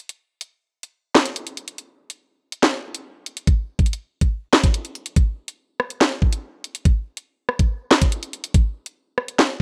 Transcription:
0.09 closed hi-hat medium
0.41 closed hi-hat medium
0.83 closed hi-hat medium
1.15 snare loud
1.15 clap medium
1.26 closed hi-hat medium
1.36 closed hi-hat medium
1.47 closed hi-hat medium
1.57 closed hi-hat medium
1.68 closed hi-hat medium
1.78 closed hi-hat medium
2.10 closed hi-hat medium
2.52 closed hi-hat medium
2.63 snare loud
2.63 clap medium
2.95 closed hi-hat medium
3.26 closed hi-hat medium
3.37 closed hi-hat medium
3.47 kick loud
3.47 closed hi-hat medium
3.79 kick medium
3.79 closed hi-hat soft
3.86 closed hi-hat medium
3.93 closed hi-hat medium
4.21 kick medium
4.21 closed hi-hat medium
4.53 snare loud
4.53 clap medium
4.64 kick medium
4.64 closed hi-hat medium
4.74 closed hi-hat medium
4.85 closed hi-hat medium
4.95 closed hi-hat medium
5.06 closed hi-hat medium
5.16 kick loud
5.16 closed hi-hat medium
5.48 closed hi-hat medium
5.80 cross-stick medium
5.90 closed hi-hat medium
6.01 snare loud
6.01 clap medium
6.22 kick medium
6.33 closed hi-hat medium
6.64 closed hi-hat medium
6.75 closed hi-hat medium
6.85 kick loud
6.85 closed hi-hat medium
7.17 closed hi-hat medium
7.49 cross-stick medium
7.59 kick medium
7.59 closed hi-hat medium
7.91 snare loud
7.91 clap medium
8.02 kick medium
8.02 closed hi-hat medium
8.12 closed hi-hat medium
8.23 closed hi-hat medium
8.33 closed hi-hat medium
8.44 closed hi-hat medium
8.54 kick loud
8.54 closed hi-hat medium
8.86 closed hi-hat medium
9.18 cross-stick medium
9.28 closed hi-hat medium
9.39 snare loud
9.39 clap medium

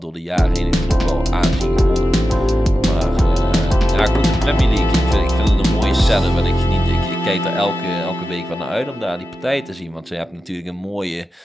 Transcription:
0.36 1.25 D1 loud
0.36 0.88 C4 medium
0.36 3.16 C4 medium
0.36 0.88 D4 medium
0.36 0.89 E4 medium
0.36 0.89 F4 medium
0.36 kick loud
0.36 closed hi-hat medium
0.40 0.90 A4 medium
0.56 closed hi-hat loud
0.73 snare loud
0.73 closed hi-hat medium
0.83 snare soft
0.90 0.97 C4 medium
0.90 0.97 D4 medium
0.90 0.97 E4 medium
0.90 0.98 F4 medium
0.90 0.98 C5 loud
0.90 kick loud
0.90 closed hi-hat loud
1.00 snare medium
1.08 closed hi-hat medium
1.26 2.12 F1 loud
1.26 closed hi-hat medium
1.43 snare loud
1.43 closed hi-hat medium
1.53 kick medium
1.53 snare soft
1.60 1.75 C4 medium
1.60 1.76 D4 medium
1.60 1.76 E4 medium
1.60 1.77 F4 medium
1.60 1.77 G4 medium
1.60 1.77 A4 medium
1.60 closed hi-hat loud
1.76 2.28 C4 medium
1.76 2.29 D4 medium
1.76 2.29 E4 medium
1.76 2.30 F4 medium
1.76 2.00 G4 medium
1.76 kick loud
1.76 closed hi-hat medium
1.81 2.30 A4 medium
1.96 closed hi-hat medium
2.14 2.68 A1 loud
2.14 snare loud
2.14 closed hi-hat medium
2.30 2.37 C4 loud
2.30 2.37 D4 medium
2.30 2.38 E4 medium
2.30 2.38 F4 medium
2.30 2.38 C5 loud
2.30 kick medium
2.30 closed hi-hat medium
2.41 2.61 G4 medium
2.49 closed hi-hat medium
2.66 3.00 G1 medium
2.66 kick loud
2.66 closed hi-hat medium
2.76 3.11 C5 medium
2.84 snare loud
2.84 closed hi-hat medium
3.00 3.17 D1 loud
3.00 3.15 C4 medium
3.00 3.17 D4 medium
3.00 3.16 E4 medium
3.00 3.17 F4 medium
3.00 3.17 A4 medium
3.00 closed hi-hat medium
3.17 4.05 F1 loud
3.17 5.97 F3 medium
3.17 3.68 C4 medium
3.17 3.69 E4 medium
3.17 3.69 F4 medium
3.17 3.70 G4 medium
3.17 5.97 A4 medium
3.17 5.97 E5 medium
3.17 kick loud
3.17 closed hi-hat medium
3.21 3.71 A4 medium
3.36 closed hi-hat medium
3.54 snare loud
3.54 closed hi-hat medium
3.63 snare soft
3.70 3.78 C4 loud
3.70 3.78 E4 medium
3.70 3.78 F4 medium
3.70 3.78 G4 medium
3.70 3.79 C5 loud
3.70 kick loud
3.70 closed hi-hat medium
3.81 snare medium
3.89 closed hi-hat medium
3.99 high bongo medium
4.07 4.93 A1 loud
4.07 closed hi-hat medium
4.15 high bongo medium
4.24 snare loud
4.24 closed hi-hat medium
4.33 kick medium
4.33 snare soft
4.41 4.56 C4 medium
4.41 4.57 E4 medium
4.41 4.57 F4 medium
4.41 4.58 G4 medium
4.41 4.58 A4 medium
4.41 closed hi-hat medium
4.41 high bongo medium
4.57 5.09 C4 medium
4.57 5.09 E4 medium
4.57 5.10 F4 medium
4.57 5.10 G4 medium
4.57 kick loud
4.57 closed hi-hat medium
4.61 5.11 A4 medium
4.77 closed hi-hat medium
4.94 5.49 C2 loud
4.94 snare loud
4.94 closed hi-hat medium
5.11 5.18 C4 medium
5.11 5.18 E4 medium
5.11 5.18 F4 medium
5.11 5.19 G4 medium
5.11 5.19 C5 loud
5.11 kick medium
5.11 closed hi-hat medium
5.29 closed hi-hat medium
5.47 5.81 A1 medium
5.47 kick loud
5.47 closed hi-hat medium
5.64 snare loud
5.64 closed hi-hat medium
5.81 5.98 C2 medium
5.81 5.95 C4 medium
5.81 5.97 E4 medium
5.81 5.98 F4 medium
5.81 5.98 G4 medium
5.81 5.98 C5 medium
5.81 closed hi-hat medium
5.91 high bongo medium
5.96 7.01 F1 loud
5.96 9.56 F3 medium
5.96 9.91 C4 medium
5.96 9.92 E4 medium
5.96 9.94 F4 medium
5.96 9.56 A4 medium
5.96 9.56 E5 medium
5.96 kick loud
5.96 crash medium
6.01 9.96 G4 medium
6.01 9.97 A4 medium

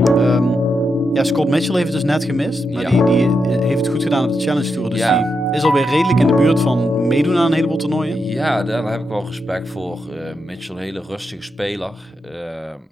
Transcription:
0.00 2.87 B2 medium
0.00 2.88 F#3 medium
0.00 6.23 C#4 medium
0.00 2.91 E4 medium
0.05 2.93 D4 medium
0.05 2.92 A4 medium
0.05 2.93 C#5 medium
2.91 6.10 B2 medium
2.91 6.15 F#3 medium
2.91 6.18 D4 medium
2.97 6.20 E4 medium
2.97 6.21 A4 medium
2.97 6.22 C#5 medium
5.09 5.60 F#5 medium
5.65 6.19 B5 medium
6.12 10.06 B2 medium
6.16 10.11 F#3 medium
6.20 10.15 D4 medium
6.24 10.19 E4 medium
6.29 10.23 A4 medium
6.33 10.27 C#5 medium

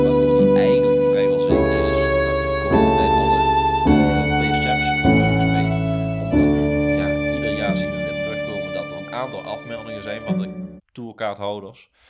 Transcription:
0.00 1.47 D2 soft
0.00 1.47 B3 soft
0.00 1.47 E4 soft
0.00 1.48 G4 soft
0.00 1.47 B4 medium
0.39 1.25 G3 soft
1.49 2.68 C#2 soft
1.49 2.68 A3 soft
1.49 2.69 E4 soft
1.49 2.68 G4 soft
1.49 2.74 C#5 medium
2.70 3.82 C#2 soft
2.70 3.83 A3 soft
2.70 3.61 A3 soft
2.70 3.83 E4 soft
2.70 3.83 G4 soft
2.70 3.88 A5 medium
3.85 5.01 D2 soft
3.85 5.01 A3 soft
3.85 4.77 A3 soft
3.85 5.01 D4 soft
3.85 5.01 F#4 soft
3.85 5.68 F#5 medium
5.04 6.29 A1 soft
5.04 6.29 A3 soft
5.04 6.03 A3 soft
5.04 6.30 C#4 soft
5.04 6.30 E4 soft
5.69 6.33 E5 soft
6.32 10.80 D2 soft
6.32 10.80 A3 soft
6.32 10.80 D4 soft
6.32 10.80 F#4 soft
6.32 10.25 D5 medium
7.67 8.68 F#3 soft
10.28 10.80 F#3 soft

